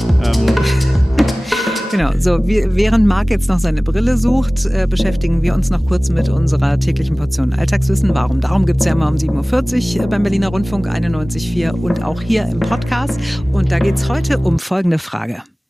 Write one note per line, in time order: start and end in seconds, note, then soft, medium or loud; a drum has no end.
0.00 shaker soft
0.09 0.80 C2 loud
0.09 kick loud
0.24 shaker soft
0.33 shaker medium
0.48 low bongo medium
0.48 shaker soft
0.57 cross-stick loud
0.81 1.27 C2 medium
0.81 shaker medium
0.95 kick loud
1.19 low bongo medium
1.28 low bongo soft
1.28 shaker medium
1.52 cross-stick loud
1.67 low bongo soft
1.76 shaker medium
1.90 shaker soft
2.00 5.79 F1 medium
2.23 shaker medium
2.38 low bongo soft
2.71 shaker medium
3.19 shaker soft
3.66 shaker soft
3.81 shaker soft
4.13 shaker medium
4.28 low bongo soft
4.61 shaker soft
4.99 low bongo medium
5.09 low bongo soft
5.09 shaker medium
5.47 low bongo soft
5.57 shaker soft
5.71 shaker soft
5.81 9.60 C2 medium
6.04 shaker medium
6.19 low bongo soft
6.52 shaker soft
6.99 shaker soft
7.47 shaker soft
7.62 shaker soft
7.95 shaker soft
8.09 low bongo soft
8.42 shaker soft
8.81 low bongo medium
8.90 low bongo soft
8.90 shaker soft
9.28 low bongo soft
9.37 shaker soft
9.52 shaker soft
9.61 13.40 A#1 medium
9.85 shaker soft
9.99 low bongo soft
10.32 shaker soft
10.80 shaker soft
11.28 shaker soft
11.42 shaker soft
11.76 shaker soft
11.90 low bongo soft
12.23 shaker soft
12.61 low bongo medium
12.71 low bongo soft
12.71 shaker soft
13.09 low bongo soft
13.18 shaker soft
13.33 shaker soft
13.42 14.58 C2 medium
13.66 shaker medium
13.81 low bongo medium
14.14 shaker soft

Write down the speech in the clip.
Ähm, Genau, so wie, während Marc jetzt noch seine Brille sucht, äh, beschäftigen wir uns noch kurz mit unserer täglichen Portion Alltagswissen. Warum? Darum gibt's ja immer um 7.40 Uhr beim Berliner Rundfunk 91.4 und auch hier im Podcast. Und da geht's heute um folgende Frage.